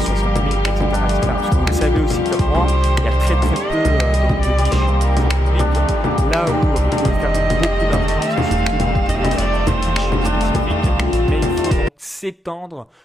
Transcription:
Already playing: D3 F3 G3 A3 C4 D4 G4 A#4
0.06 G1, open hi-hat, shaker
0.22 A#3, shaker
0.36 open hi-hat, low conga, shaker
0.51 open hi-hat, shaker
0.64 G3, finger snap, open hi-hat, shaker
0.80 G3, low conga, shaker
0.93 D4, open hi-hat, shaker
1.08 A3, open hi-hat, shaker
1.22 G3, kick, open hi-hat, low conga, shaker
1.37 A#3, shaker
1.52 D2 F3, kick, open hi-hat, shaker
1.67 finger snap, open hi-hat, low conga, shaker
1.81 A#1, open hi-hat, shaker
1.96 C4, kick, shaker
2.10 open hi-hat, low conga, shaker
2.25 A3, open hi-hat, shaker
2.33 open hi-hat
2.39 C2 D#3 G3 C5, kick, open hi-hat, shaker
2.55 low conga, shaker
2.68 open hi-hat, shaker
2.84 open hi-hat, shaker
2.97 G4, finger snap, open hi-hat, low conga, shaker
3.13 shaker
3.27 A#3, open hi-hat, shaker
3.42 A3, open hi-hat, low conga, shaker
3.54 D#5, open hi-hat, shaker
3.72 shaker
3.85 C2, open hi-hat, low conga, shaker
4.00 finger snap, open hi-hat, shaker
4.13 G3 C4, open hi-hat, shaker
4.29 G3, kick, low conga, shaker
4.41 D5, open hi-hat, shaker
4.58 G3, open hi-hat, shaker
4.65 open hi-hat
4.71 C2 C5, open hi-hat, low conga, shaker
4.88 A#3, shaker
4.94 C5
5.00 A#4, open hi-hat, shaker
5.17 open hi-hat, low conga, shaker
5.30 G3, finger snap, open hi-hat, shaker
5.46 G3, shaker
5.59 D4, open hi-hat, low conga, shaker
5.75 A3, open hi-hat, shaker
5.89 G3, kick, open hi-hat, shaker
6.04 A#3, low conga, shaker
6.18 G3, kick, open hi-hat, shaker
6.33 D4, finger snap, open hi-hat, shaker
6.47 G4, open hi-hat, low conga, shaker
6.62 D4, kick, shaker
6.76 C2, open hi-hat, shaker
6.91 D4, open hi-hat, low conga, shaker
6.98 open hi-hat
7.05 F1 G3 D#5 A5, kick, open hi-hat, low conga, shaker
7.21 shaker
7.34 open hi-hat, djembe tone, shaker
7.50 open hi-hat, low conga, shaker
7.63 G4, finger snap, open hi-hat, shaker
7.75 A3
7.80 shaker
7.93 A3, open hi-hat, djembe slap, djembe tone, low conga, shaker
8.08 A3, open hi-hat, djembe slap, shaker
8.21 F5, open hi-hat, shaker
8.37 djembe tone, low conga, shaker
8.51 F1, open hi-hat, djembe bass, shaker
8.66 finger snap, open hi-hat, shaker
8.80 G3, open hi-hat, djembe tone, low conga, shaker
8.95 G3, kick, shaker
9.08 D#5, open hi-hat, djembe slap, djembe bass, shaker
9.14 F4 F5
9.24 G3 D#5, open hi-hat, low conga, shaker
9.31 open hi-hat
9.38 F1 D5, open hi-hat, shaker
9.53 A3, shaker
9.67 C5, open hi-hat, djembe tone, djembe bass, low conga, shaker
9.83 open hi-hat, shaker
9.96 G3, finger snap, open hi-hat, shaker
10.11 G3, low conga, shaker
10.25 D4, open hi-hat, djembe slap, djembe tone, shaker
10.41 A3, open hi-hat, shaker
10.54 G3, kick, open hi-hat, low conga, shaker
10.70 A3, djembe bass, shaker
10.83 C2 F3, kick, open hi-hat, shaker
11.00 finger snap, open hi-hat, low conga, shaker
11.12 A1, open hi-hat, shaker
11.28 C4, kick, djembe slap, djembe tone, shaker
11.42 open hi-hat, low conga, shaker
11.57 A3, open hi-hat, djembe tone, shaker
11.64 C5, open hi-hat
11.71 D#1 G3 A#4, kick, open hi-hat, shaker

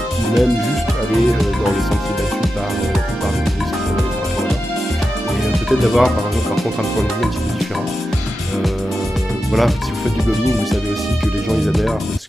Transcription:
Already playing: F4 C5 G5
0.11 F1, open hi-hat, shaker
0.24 G3 A3 C4 D#4 F4, muted clean electric guitar stroke, closed hi-hat, shaker
0.36 F5, muted clean electric guitar stroke, kick, snare, closed hi-hat, ride, shaker
0.50 closed hi-hat, high conga
0.62 G3 A3 C4 D#4 F4, open hi-hat, shaker
0.75 D#1, closed hi-hat, muted conga, shaker
0.87 F4 G4 A4 D5 D#5, kick, closed hi-hat, ride, low conga, shaker
1.01 G3 A3 C4 D#4 A4, closed hi-hat
1.13 C2 C5, muted clean electric guitar stroke, open hi-hat, shaker
1.27 muted clean electric guitar stroke, closed hi-hat, shaker
1.40 kick, snare, closed hi-hat, ride, shaker
1.53 G#3 A#3 C4 D#4 G4, closed hi-hat, high woodblock
1.65 G#1 G4 G#4 A#4 C5, open hi-hat, low conga, shaker
1.79 G#1, closed hi-hat, shaker
1.91 G#1 G#3 A#3 C4 D#4 G4 C5, kick, closed hi-hat, ride, shaker
2.05 closed hi-hat, muted conga
2.17 G#1, open hi-hat, shaker
2.30 G#3 A#3 C4 D#4 G5, muted clean electric guitar stroke, closed hi-hat, shaker
2.43 muted clean electric guitar stroke, kick, snare, closed hi-hat, ride, shaker
2.57 closed hi-hat, high conga
2.69 D#1 G#3 A#3 C4 D#4 G4, open hi-hat, shaker
2.83 D#1, closed hi-hat, muted conga, shaker
2.94 G4 G#4 A#4 D5, kick, closed hi-hat, ride, shaker
3.08 G#3 A#3 C4 D#4 A#4, closed hi-hat, high conga, low conga
3.21 D#2, muted clean electric guitar stroke, open hi-hat, shaker
3.34 muted clean electric guitar stroke, closed hi-hat, muted conga, low conga, shaker
3.46 kick, snare, closed hi-hat, ride, shaker
3.59 G3 A3 C4 D#4 F4, closed hi-hat, high conga, high woodblock
3.72 F1 F4 G4 A4 D#5, open hi-hat, shaker
3.86 F1, closed hi-hat, shaker
3.98 F1 G3 A3 C4 D#4 F4 C5, kick, closed hi-hat, ride, shaker
4.11 closed hi-hat, muted conga
4.24 F1, open hi-hat, shaker
4.37 G3 A3 C4 D#4 F4, muted clean electric guitar stroke, closed hi-hat, shaker
4.49 F5, muted clean electric guitar stroke, kick, snare, closed hi-hat, ride, shaker
4.62 closed hi-hat, high conga
4.76 G3 A3 C4 D#4 F4, open hi-hat, shaker
4.89 D#1, closed hi-hat, muted conga, shaker
5.00 F4 G4 A4 D5 D#5, kick, closed hi-hat, ride, low conga, shaker
5.15 G3 A3 C4 D#4 A4, closed hi-hat
5.28 C2, muted clean electric guitar stroke, open hi-hat, shaker
5.40 D#5, muted clean electric guitar stroke, closed hi-hat, shaker
5.54 kick, snare, closed hi-hat, ride, shaker
5.67 G3 A3 C4 D#4 F4, closed hi-hat, high woodblock
5.78 D5, muted clean electric guitar stroke, open hi-hat, low conga, shaker
5.93 F1, closed hi-hat, shaker
6.04 D#1 F3 A#3 C4 D#4 F4 G4 C5 D#5, closed hi-hat, ride, shaker
6.19 closed hi-hat, muted conga
6.32 D#1, open hi-hat, shaker
6.44 F3 A#3 C4 D#4 G4, muted clean electric guitar stroke, closed hi-hat, shaker
6.57 muted clean electric guitar stroke, snare, closed hi-hat, ride, shaker
6.71 closed hi-hat, high conga
6.83 C2 F3 A#3 C4 D#4 G4, open hi-hat, shaker
6.97 C2, closed hi-hat, muted conga, shaker
7.09 F4 G4 C5 D#5, closed hi-hat, ride, shaker
7.22 A#1 F3 A#3 C4 D#4 C5, closed hi-hat, high conga, low conga, high woodblock
7.34 D#1, muted clean electric guitar stroke, open hi-hat, shaker
7.48 muted clean electric guitar stroke, closed hi-hat, muted conga, low conga, shaker
7.60 snare, closed hi-hat, ride, shaker
7.74 F3 A#3 C4 D#4 G4, closed hi-hat, high conga, high woodblock
7.86 muted clean electric guitar stroke, open hi-hat, high conga, shaker
8.00 closed hi-hat, shaker
8.13 F1 G3 A3 C4 D#4 F4, kick, closed hi-hat, crash, shaker
8.26 closed hi-hat, muted conga, low conga
8.39 F1, open hi-hat, high conga, shaker
8.52 G3 A3 C4 D#4 F4, closed hi-hat, shaker
8.64 kick, snare, closed hi-hat, shaker
8.78 closed hi-hat
8.89 G3 A3 C4 D#4 F4 A4, open hi-hat, shaker
9.03 D#1, closed hi-hat, muted conga, shaker
9.16 kick, snare, closed hi-hat, shaker
9.29 G3 A3 C4 D#4 A4, closed hi-hat, low conga
9.42 C2, open hi-hat, shaker
9.55 closed hi-hat, high conga, shaker
9.68 A#4, kick, snare, closed hi-hat, shaker
9.81 G#3 A#3 C4 D#4 G4, closed hi-hat, high woodblock
9.94 G#1, open hi-hat, shaker
10.07 G#1, closed hi-hat, high conga, shaker
10.19 G#1 G#3 A#3 C4 D#4 G4 D5, kick, closed hi-hat, shaker
10.33 snare, closed hi-hat, muted conga, low conga
10.45 G#1, open hi-hat, high conga, shaker
10.58 G#3 A#3 C4 D#4 G4, closed hi-hat, shaker
10.71 D#5, kick, snare, closed hi-hat, shaker
10.85 closed hi-hat
10.96 D#1 G#3 A#3 C4 D#4 G4, open hi-hat, shaker
11.10 D#1, closed hi-hat, muted conga, shaker
11.23 kick, closed hi-hat, shaker
11.36 G#3 A#3 C4 D#4 A#4, closed hi-hat
11.48 D#2, open hi-hat, shaker
11.62 closed hi-hat, muted conga, shaker
11.74 kick, snare, closed hi-hat, shaker
11.87 G3 A3 C4 D#4 F4, closed hi-hat, high woodblock
12.00 F1, open hi-hat, high conga, shaker
12.13 F1, closed hi-hat, shaker

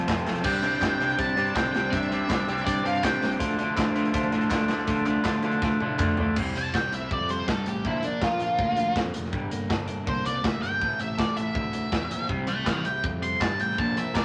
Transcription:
Already playing: C5 F5 A5 E6
0.05 F1 F2 C3 F3 A3 C4 F4 A4, kick, clap, closed hi-hat
0.09 snare
0.17 closed hi-hat
0.24 B1 F2 C3 F3 A3 C4 F4 A4, snare, closed hi-hat
0.35 snare, closed hi-hat
0.43 C2 C3 G3 C4 D4 G4 D5 G5 D6, kick, crash
0.54 closed hi-hat
0.62 C3 G3 C4 D4 G4, closed hi-hat
0.81 C2 C3 G3 C4 D4 G4, kick, snare, clap, closed hi-hat
1.00 C2 C3 G3 C4 D4 G4, closed hi-hat
1.10 closed hi-hat
1.17 C2 C3 G3 C4 D4 G4 A5, kick, closed hi-hat
1.28 closed hi-hat
1.36 G2 C3 G3 C4 D4 G4, closed hi-hat
1.47 closed hi-hat
1.55 C2 C3 G3 C4 D4 G4 G5, kick, snare, clap, closed hi-hat
1.65 closed hi-hat
1.73 C2 C3 G3 C4 D4 G4 G5, snare, closed hi-hat
1.90 C2 C3 G3 C4 D4 G4 E5, kick, closed hi-hat
2.03 closed hi-hat
2.11 C3 G3 C4 D4 G4, closed hi-hat
2.29 C2 C3 G3 C4 D4 G4, kick, snare, clap, closed hi-hat
2.47 C2 C3 G3 C4 D4 G4, closed hi-hat
2.58 closed hi-hat
2.65 C2 C3 G3 C4 D4 G4 D5, kick, closed hi-hat
2.84 G2 C3 G3 C4 D4 G4 F5, closed hi-hat
2.95 closed hi-hat
3.03 C2 C3 G3 C4 D4 G4 G5, kick, snare, clap, closed hi-hat
3.12 closed hi-hat
3.21 C2 C3 G3 C4 D4 G4, snare, closed hi-hat
3.31 snare, closed hi-hat
3.38 D2 D3 F3 A3 D4 F4 C5 F5 A5, kick, closed hi-hat
3.58 D3 F3 A3 D4 F4, closed hi-hat
3.77 D2 D3 F3 A3 D4 F4, kick, snare, clap, closed hi-hat
3.95 D2 D3 F3 A3 D4 F4, closed hi-hat
4.05 closed hi-hat
4.14 D2 D3 F3 A3 D4 F4, kick, closed hi-hat
4.23 closed hi-hat
4.32 A2 D3 F3 A3 D4 F4, closed hi-hat
4.41 closed hi-hat
4.50 D2 D3 F3 A3 D4 F4, kick, snare, clap, closed hi-hat
4.59 closed hi-hat
4.68 D2 D3 F3 A3 D4 F4, snare, closed hi-hat
4.79 snare
4.87 D2 D3 F3 A3 D4 F4, kick, closed hi-hat
4.97 closed hi-hat
5.06 D3 F3 A3 D4 F4, clap, closed hi-hat
5.23 D2 D3 F3 A3 D4 F4, kick, snare, clap, closed hi-hat
5.33 closed hi-hat
5.42 D2 D3 F3 A3 D4 F4, closed hi-hat
5.52 closed hi-hat
5.61 D2 D3 F3 A3 D4 F4, kick, snare
5.80 A2 D3 F3 A3 D4 F4, high tom
5.98 D2 D3 F3 A3 D4 F4, kick, clap, mid tom
6.17 D2 D3 F3 A3 D4 F4, floor tom
6.36 C2 C3 G3 C4, kick, crash
6.55 C2 C3 G3 C4 A5, closed hi-hat
6.74 C2 C3 G3 G4 G5, kick, snare
6.92 C2 C3 G3 E4 E5, closed hi-hat
7.11 F2 C3 G3 C4 D5, kick
7.29 C3 G3 C5, closed hi-hat
7.47 G2 C3 G3 C4 A4, kick, snare
7.66 A1 C3 G3 G4, closed hi-hat
7.85 A#1 A#2 D3 F3 E4, kick
8.03 A#1 A#2 D3 A#3 D4, closed hi-hat
8.21 A#1 A#2 D3 F4 A#4, kick, snare
8.40 A#1 A#2 D3 D4, closed hi-hat
8.59 D2 A#2 D3 A#3, kick
8.77 A#2 D3 F3, closed hi-hat
8.96 F2 A#2 D3 A#3, kick, snare
9.14 F1 A#2 D3 F3, closed hi-hat
9.25 snare
9.32 G1 G2 D3 G3, kick
9.51 G1 G2 D3 A#3, closed hi-hat
9.69 G1 G2 D3 A4, kick, snare
9.87 G1 G2 D3 D4, closed hi-hat
10.06 C2 G2 D3 A#3 C5, kick
10.25 G2 D3 G3 D5, closed hi-hat
10.43 D2 G2 D3 A#3 E5, kick, snare
10.62 G1 G2 D3 G3 G5, snare, closed hi-hat
10.81 A1 A2 E3 A3, kick
10.99 A1 A2 E3 C4 E5, closed hi-hat
11.18 A1 A2 E3 A4 D5, kick, snare
11.36 A1 A2 E3 E4 E5, closed hi-hat
11.54 D2 A2 E3 C4 E5, kick
11.73 A2 E3, closed hi-hat
11.91 E2 A2 E3 C4, kick, snare
12.10 A#1 A2 E3, closed hi-hat
12.29 C2 C3 G3 C4, kick
12.47 C2 C3 G3 C4 E5 A5, closed hi-hat
12.65 C2 C3 G3 G4 D#5 G5, kick, snare, clap
12.84 C2 C3 G3 E4 G5, closed hi-hat
13.02 F2 C3 G3 C4, kick
13.22 C3 G3 C6, closed hi-hat
13.40 G2 C3 G3 C4 A5, kick, snare, clap
13.60 A1 C3 G3 G5, closed hi-hat
13.71 snare
13.77 A#1 A#2 D3 F3 A5, kick
13.96 A#1 A#2 D3 A#3 E5, closed hi-hat
14.14 A#1 A#2 D3 A#4 D5, kick, snare, clap

